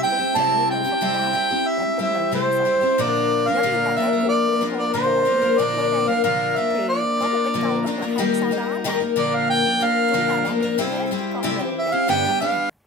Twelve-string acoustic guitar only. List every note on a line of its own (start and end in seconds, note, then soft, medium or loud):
0.03 0.20 G3 medium
0.03 0.19 C4 medium
0.03 0.18 E4 soft
0.03 0.18 G4 medium
0.19 0.35 C4 soft
0.19 0.35 E4 soft
0.19 0.35 G4 soft
0.35 0.85 C3 medium
0.35 0.85 G3 medium
0.35 0.85 C4 medium
0.35 0.84 E4 medium
0.35 0.83 G4 medium
0.84 1.01 C4 soft
0.84 1.01 E4 soft
0.84 1.01 G4 soft
1.01 1.34 C3 medium
1.01 1.32 G3 medium
1.01 1.33 C4 medium
1.01 1.33 E4 medium
1.01 1.34 G4 medium
1.33 1.50 G3 soft
1.33 1.51 C4 soft
1.33 1.50 E4 medium
1.33 1.49 G4 medium
1.50 1.98 C4 soft
1.50 1.99 E4 soft
1.50 1.99 G4 soft
1.99 2.31 G3 soft
1.99 2.31 C4 medium
1.99 2.32 E4 medium
1.99 2.32 G4 medium
2.32 2.65 C3 medium
2.32 2.64 G3 medium
2.32 2.65 C4 medium
2.32 2.65 E4 medium
2.32 2.66 G4 medium
2.65 2.82 G3 soft
2.65 2.82 C4 medium
2.65 2.81 E4 medium
2.65 2.80 G4 medium
2.81 2.99 C4 soft
2.81 2.98 E4 soft
2.81 2.98 G4 soft
2.98 3.47 A#2 medium
2.98 3.47 D3 medium
2.98 3.47 F3 medium
2.98 3.47 A#3 medium
2.98 3.47 D4 medium
2.98 3.46 A#4 medium
3.47 3.62 F3 soft
3.47 3.63 A#3 soft
3.47 3.62 D4 soft
3.47 3.63 A#4 soft
3.63 3.96 A#2 medium
3.63 3.96 D3 medium
3.63 3.95 F3 medium
3.63 3.96 A#3 medium
3.63 3.96 D4 medium
3.63 3.96 A#4 medium
3.97 4.13 F3 medium
3.97 4.13 A#3 medium
3.97 4.12 D4 soft
3.97 4.12 A#4 medium
4.13 4.60 F3 soft
4.13 4.60 A#3 soft
4.13 4.61 D4 soft
4.13 4.61 A#4 soft
4.61 4.93 F3 soft
4.61 4.93 A#3 medium
4.61 4.94 D4 medium
4.61 4.94 A#4 medium
4.94 5.26 A#2 medium
4.94 5.26 D3 medium
4.94 5.24 F3 medium
4.94 5.24 A#3 medium
4.94 5.25 D4 medium
4.94 5.26 A#4 medium
5.25 5.42 F3 soft
5.25 5.41 A#3 medium
5.25 5.41 D4 medium
5.25 5.40 A#4 medium
5.42 5.58 F3 soft
5.42 5.58 A#3 soft
5.42 5.58 D4 soft
5.42 5.58 A#4 soft
5.58 6.07 A#2 medium
5.58 6.08 D3 medium
5.58 6.08 F3 medium
5.58 6.08 A#3 medium
5.58 6.07 D4 medium
5.58 6.06 A#4 medium
6.07 6.23 F3 soft
6.07 6.23 A#3 soft
6.07 6.23 D4 soft
6.07 6.24 A#4 soft
6.24 6.56 A#2 medium
6.24 6.56 D3 medium
6.24 6.55 F3 medium
6.24 6.55 A#3 medium
6.24 6.56 D4 medium
6.24 6.57 A#4 medium
6.56 7.19 F3 soft
6.56 7.20 A#3 soft
6.56 7.21 D4 soft
6.56 7.21 A#4 medium
7.20 7.53 F3 medium
7.20 7.54 A#3 soft
7.20 7.54 D4 medium
7.20 7.54 A#4 medium
7.54 7.86 A#2 medium
7.54 7.86 D3 medium
7.54 7.85 F3 medium
7.54 7.86 A#3 medium
7.54 7.86 D4 medium
7.54 7.87 A#4 medium
7.86 8.02 F3 medium
7.86 8.02 A#3 medium
7.86 8.02 D4 medium
7.86 8.01 A#4 medium
8.02 8.18 F3 soft
8.02 8.18 A#3 soft
8.02 8.19 D4 soft
8.02 8.18 A#4 soft
8.18 8.51 D#3 medium
8.18 8.50 G3 medium
8.18 8.51 A#3 medium
8.18 8.51 D#4 medium
8.18 8.52 A#4 medium
8.51 8.84 G3 medium
8.51 8.84 A#3 medium
8.51 8.84 D#4 medium
8.51 8.85 A#4 medium
8.84 9.00 D#3 medium
8.84 9.01 G3 medium
8.84 9.01 A#3 medium
8.84 9.00 D#4 medium
8.84 8.99 A#4 medium
9.00 9.15 A#3 soft
9.00 9.17 D#4 soft
9.00 9.16 A#4 soft
9.16 9.65 A#2 medium
9.16 9.65 D3 medium
9.16 9.65 F3 medium
9.16 9.64 A#3 medium
9.16 9.64 D4 medium
9.16 9.63 A#4 medium
9.64 9.79 F3 soft
9.64 9.80 A#3 soft
9.64 9.80 D4 soft
9.64 9.81 A#4 soft
9.80 10.13 F3 medium
9.80 10.13 A#3 medium
9.80 10.14 D4 medium
9.80 10.13 A#4 medium
10.13 10.46 A#2 medium
10.13 10.46 D3 medium
10.13 10.44 F3 medium
10.13 10.45 A#3 medium
10.13 10.45 D4 medium
10.13 10.46 A#4 medium
10.45 10.62 F3 medium
10.45 10.62 A#3 medium
10.45 10.62 D4 medium
10.45 10.61 A#4 medium
10.62 10.78 F3 soft
10.62 10.78 A#3 medium
10.62 10.78 D4 medium
10.62 10.79 A#4 medium
10.78 11.11 C3 medium
10.78 11.10 G3 medium
10.78 11.11 C4 medium
10.78 11.11 E4 medium
10.78 11.11 G4 medium
11.11 11.42 G3 medium
11.11 11.43 C4 medium
11.11 11.43 E4 medium
11.11 11.43 G4 medium
11.43 11.59 C3 medium
11.43 11.60 G3 medium
11.43 11.60 C4 medium
11.43 11.59 E4 medium
11.43 11.58 G4 medium
11.59 11.93 C4 soft
11.59 11.92 E4 soft
11.59 11.91 G4 soft
11.92 12.08 C4 soft
11.92 12.08 E4 soft
11.92 12.08 G4 soft
12.08 12.24 G2 medium
12.08 12.24 D3 medium
12.08 12.25 G3 medium
12.08 12.25 B3 medium
12.08 12.24 D4 medium
12.08 12.24 G4 medium
12.25 12.39 G3 soft
12.25 12.40 B3 soft
12.25 12.40 D4 soft
12.25 12.41 G4 soft
12.40 12.70 G3 medium
12.40 12.70 B3 medium
12.40 12.70 D4 medium
12.40 12.70 G4 medium